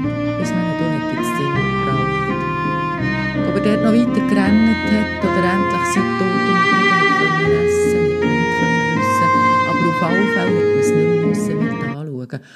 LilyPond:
<<
  \new Staff \with { instrumentName = "Cello" } { \time 4/4 \key bes \mixolydian \tempo 4 = 80 d'8 ees'4 f'8 g'4 f'4 | ees'8 d'4 c'8 ees'4 f'4 | g'2 aes'4 bes'4 | c''4. bes'8 aes'4 aes8 bes8 | }
  \new Staff \with { instrumentName = "Grand piano" } { \clef bass \time 4/4 \key bes \mixolydian bes,,8 <f bes f'>8 <f bes f'>8 <f bes f'>8 c,8 <ees aes c'>8 <ees aes c'>8 <ees aes c'>8 | c,8 <f aes c'>8 <f aes c'>8 <f aes c'>8 f,8 <f aes c'>8 <f aes c'>8 <f aes c'>8 | bes,8 <f bes d'>8 <f bes d'>8 <f bes d'>8 f,8 <f bes d'>8 <f bes d'>8 <f bes d'>8 | aes,8 <f bes d'>8 <f bes d'>8 <f bes d'>8 aes,8 <f bes d'>8 <f bes d'>8 <f bes d'>8 | }
>>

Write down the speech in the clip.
bis man ihn hier ins Zimmer gebracht ob er dort noch weiter gerannt hat oder endlich seine Torten in Frieden hat können essen hat man nicht können wissen. Aber auf alle Fälle hat man es nicht müssen mit anschauen.